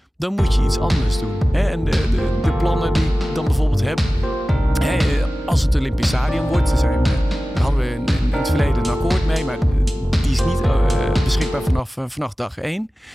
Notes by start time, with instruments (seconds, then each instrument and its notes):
0.38 analog synth bass G1, tine electric piano A#3 F4 G4 A4, kick
0.80 analog synth bass G1
0.90 kick, snare
1.41 kick
1.57 analog synth bass G1
1.83 analog synth bass F1
1.93 kick, snare
2.18 tine electric piano A#3 F4 G4 C5
2.44 analog synth bass G1, tine electric piano A#3 F4 G4 A4, kick
2.85 analog synth bass G1
2.95 kick, snare
3.21 snare
3.47 kick
3.72 analog synth bass G2
3.98 kick, snare
4.13 analog synth bass F1
4.23 tine electric piano A#3 F4 G4 C5
4.49 analog synth bass C2, tine electric piano C4 D4 D#4 A#4, kick
4.90 analog synth bass C2
5.00 kick, snare
5.52 kick
5.67 analog synth bass C2
5.93 analog synth bass A#1
6.03 kick, snare
6.28 tine electric piano C4 D4 D#4 D5
6.54 analog synth bass C2, tine electric piano C4 D4 D#4 A#4, kick
6.95 analog synth bass C2
7.05 kick, snare
7.31 snare
7.57 kick, snare
8.08 kick, snare
8.33 tine electric piano C4 D4 D#4 A#4
8.49 analog synth bass D#2
8.59 analog synth bass G1, tine electric piano A#3 F4 G4 A4, kick
8.85 open hi-hat
9.00 analog synth bass G1
9.10 kick, snare
9.36 open hi-hat
9.62 kick
9.77 analog synth bass G1
9.87 open hi-hat
10.03 analog synth bass F1
10.13 kick, snare
10.39 tine electric piano A#3 F4 G4 C5, open hi-hat
10.64 analog synth bass G1, tine electric piano A#3 F4 G4 A4, kick
10.90 open hi-hat
11.06 analog synth bass G1
11.15 kick, snare
11.41 snare, open hi-hat
11.67 kick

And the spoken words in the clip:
dan moet je iets anders doen. en de, de, de plannen die ik dan bijvoorbeeld heb, als het Olympisch Stadion wordt. Zijn, uh, daar hadden we in, in, het verleden een akkoord mee. Maar eh, die is niet beschikbaar vanaf, vanaf dag één.